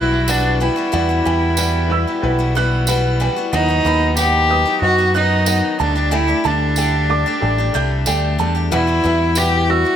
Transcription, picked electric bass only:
0.00 0.68 B1 medium
0.93 1.19 E2 loud
1.26 2.04 E2 medium
2.23 3.27 B1 medium
3.53 3.79 D#2 loud
3.85 4.63 D#2 loud
4.82 5.60 F#2 loud
5.80 6.32 D2 loud
6.45 7.23 D2 loud
7.42 7.68 A1 medium
7.75 8.04 C2 medium
8.07 8.36 D2 medium
8.39 8.69 E2 medium
8.72 8.98 E2 loud
9.04 9.83 E2 loud

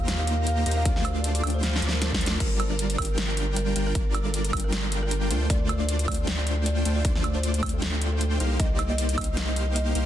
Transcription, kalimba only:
0.19 0.35 F5 medium
0.47 0.64 F5 medium
0.77 0.99 F5 loud
1.16 1.37 D5 medium
1.54 1.76 C5 loud
1.93 2.03 A#4 medium
2.40 2.57 A#4 loud
2.70 2.87 A#4 loud
2.98 3.15 A#4 loud
3.29 3.45 A#4 medium
3.56 3.73 A#4 medium
3.87 4.08 A#4 medium
4.25 4.47 A4 medium
4.64 4.86 A#4 medium
5.03 5.13 A#4 medium
5.50 5.67 D5 loud
5.80 5.96 D5 medium
6.08 6.25 D5 loud
6.38 6.54 D5 medium
6.66 6.83 D5 loud
6.96 7.18 D5 medium
7.35 7.56 C5 medium
7.74 7.95 A4 medium
8.12 8.22 A4 medium
8.60 8.76 D#5 loud
8.90 9.06 D#5 medium
9.18 9.34 D#5 loud
9.48 9.64 D#5 medium
9.76 9.93 D#5 loud

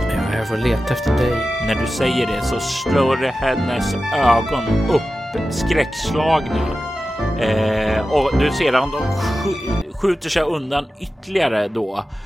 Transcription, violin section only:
0.00 0.11 C6 medium
0.15 1.06 A#5 medium
1.06 1.97 D6 loud
1.97 2.83 C6 medium
2.87 3.77 A5 medium
3.75 4.62 D6 medium
4.65 5.11 C#6 medium
5.11 6.22 A5 medium
6.48 7.36 C6 medium
7.42 8.33 B5 medium
8.32 9.23 C6 medium
9.23 9.81 D6 medium

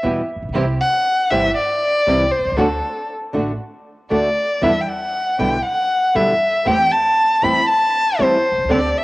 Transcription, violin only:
0.81 1.32 F#5 loud
1.31 1.56 E5 medium
1.56 2.33 D5 medium
2.31 2.58 C5 medium
2.57 3.08 A4 medium
4.11 4.64 D5 medium
4.63 4.82 E5 medium
4.81 4.90 G5 medium
4.89 5.41 F#5 medium
5.39 5.65 G5 medium
5.65 6.18 F#5 loud
6.16 6.69 E5 medium
6.67 6.93 G5 loud
6.92 7.45 A5 medium
7.44 7.68 B5 loud
7.69 8.22 A5 loud
8.21 8.73 C5 loud
8.71 8.99 D5 medium
8.97 9.04 E5 medium

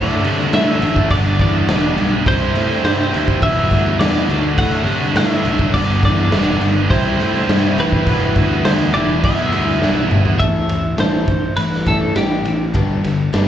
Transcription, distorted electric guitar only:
0.00 0.10 F#3 medium
0.09 0.39 F#3 medium
0.09 0.38 A3 medium
0.09 0.37 D4 medium
0.38 0.52 F#3 medium
0.38 0.52 A3 medium
0.38 0.53 D4 medium
0.52 0.80 D3 loud
0.52 0.68 F#3 loud
0.52 0.67 A3 loud
0.52 0.66 D4 loud
0.67 0.81 F#3 medium
0.67 0.82 A3 medium
0.67 0.82 D4 medium
0.81 1.08 D3 medium
0.81 0.97 F#3 medium
0.81 0.96 A3 medium
0.81 0.95 D4 medium
0.96 1.10 F#3 medium
0.96 1.09 A3 medium
0.96 1.09 D4 medium
1.10 1.66 G2 medium
1.10 1.38 D3 medium
1.10 1.39 G3 medium
1.10 1.39 B3 loud
1.10 1.40 D4 medium
1.39 1.67 D3 medium
1.39 1.68 G3 medium
1.39 1.68 B3 medium
1.39 1.69 D4 medium
1.68 2.11 G2 medium
1.68 1.96 D3 medium
1.68 1.83 G3 medium
1.68 1.82 B3 medium
1.68 1.81 D4 loud
1.82 1.97 G3 medium
1.82 1.97 B3 medium
1.82 1.97 D4 medium
1.97 muted distorted electric guitar stroke soft
2.11 2.25 G3 medium
2.11 2.24 B3 medium
2.11 2.24 D4 medium
2.26 2.69 C3 loud
2.26 2.42 G3 loud
2.26 2.41 C4 loud
2.26 2.40 E4 loud
2.41 2.71 G3 medium
2.41 2.70 C4 medium
2.41 2.68 E4 medium
2.70 2.84 G3 medium
2.70 2.85 C4 medium
2.70 2.85 E4 medium
2.84 3.12 C3 medium
2.84 2.99 G3 loud
2.84 2.98 C4 loud
2.84 2.97 E4 loud
2.98 3.13 G3 medium
2.98 3.13 C4 medium
2.98 3.14 E4 medium
3.13 3.40 C3 medium
3.13 3.29 G3 medium
3.13 3.28 C4 medium
3.13 3.27 E4 medium
3.28 3.42 G3 medium
3.28 3.41 C4 medium
3.28 3.40 E4 medium
3.42 3.70 E3 medium
3.42 3.71 G3 medium
3.42 3.71 B3 loud
3.42 3.72 E4 medium
3.71 3.99 E3 medium
3.71 3.99 G3 medium
3.71 4.00 B3 medium
3.71 4.01 E4 medium
4.00 4.27 E3 loud
4.00 4.15 G3 medium
4.00 4.14 B3 loud
4.00 4.13 E4 medium
4.14 4.28 G3 medium
4.14 4.28 B3 medium
4.14 4.27 E4 medium
4.29 4.72 D3 loud
4.29 4.46 F#3 loud
4.29 4.44 A3 loud
4.29 4.43 D4 loud
4.44 4.74 F#3 medium
4.44 4.73 A3 medium
4.44 4.72 D4 medium
4.73 5.03 F#3 medium
4.73 5.02 A3 medium
4.73 5.01 D4 medium
5.02 5.16 F#3 medium
5.02 5.17 A3 medium
5.02 5.18 D4 medium
5.16 5.45 D3 medium
5.16 5.31 F#3 loud
5.16 5.31 A3 loud
5.16 5.29 D4 loud
5.31 5.45 F#3 medium
5.31 5.46 A3 medium
5.31 5.47 D4 medium
5.46 5.73 D3 medium
5.46 5.61 F#3 medium
5.46 5.60 A3 medium
5.46 5.59 D4 medium
5.60 5.74 F#3 medium
5.60 5.73 A3 medium
5.60 5.73 D4 medium
5.74 6.32 G2 medium
5.74 6.02 D3 medium
5.74 6.04 G3 loud
5.74 6.04 B3 medium
5.74 6.05 D4 loud
6.03 6.32 D3 medium
6.03 6.34 G3 medium
6.03 6.34 B3 medium
6.03 6.34 D4 medium
6.33 6.76 G2 medium
6.33 6.61 D3 medium
6.33 6.49 G3 loud
6.33 6.47 B3 loud
6.33 6.46 D4 loud
6.47 6.62 G3 medium
6.47 6.62 B3 medium
6.47 6.62 D4 medium
6.62 muted distorted electric guitar stroke medium
6.76 6.90 G3 medium
6.76 6.89 B3 medium
6.76 6.88 D4 medium
6.90 7.34 C3 loud
6.90 7.07 G3 medium
6.90 7.05 C4 loud
6.90 7.04 E4 loud
7.05 7.36 G3 medium
7.05 7.35 C4 medium
7.05 7.34 E4 medium
7.35 7.48 G3 medium
7.35 7.49 C4 medium
7.35 7.50 E4 medium
7.49 7.77 C3 loud
7.49 7.64 G3 medium
7.49 7.63 C4 loud
7.49 7.63 E4 loud
7.63 7.78 G3 medium
7.63 7.78 C4 medium
7.63 7.80 E4 medium
7.78 8.05 C3 medium
7.78 7.94 G3 medium
7.78 7.93 C4 medium
7.78 7.92 E4 medium
7.92 8.06 G3 medium
7.92 8.06 C4 medium
7.92 8.09 E4 medium
8.07 8.35 E3 medium
8.07 8.36 G3 medium
8.07 8.36 B3 loud
8.07 8.37 E4 loud
8.36 8.64 E3 medium
8.36 8.65 G3 medium
8.36 8.65 B3 medium
8.36 8.66 E4 medium
8.65 8.93 E3 medium
8.65 8.80 G3 medium
8.65 8.79 B3 medium
8.65 8.78 E4 loud
8.79 8.94 G3 medium
8.79 8.93 B3 medium
8.79 8.93 E4 medium
8.94 9.38 E3 loud
8.94 9.09 G3 medium
8.94 9.09 B3 loud
8.94 9.07 E4 loud
9.09 9.39 G3 medium
9.09 9.37 B3 medium
9.09 9.36 E4 medium
9.37 9.68 G3 medium
9.37 9.67 B3 medium
9.37 9.66 E4 medium
9.68 9.81 G3 medium
9.68 9.82 B3 medium
9.68 9.82 E4 medium
9.81 10.09 E3 medium
9.81 9.97 G3 loud
9.81 9.96 B3 medium
9.81 9.94 E4 loud
9.95 10.10 G3 medium
9.95 10.11 B3 medium
9.95 10.11 E4 medium
10.10 10.38 E3 medium
10.10 10.26 G3 medium
10.10 10.25 B3 medium
10.10 10.23 E4 medium
10.24 10.40 G3 medium
10.24 10.39 B3 medium
10.24 10.38 E4 medium

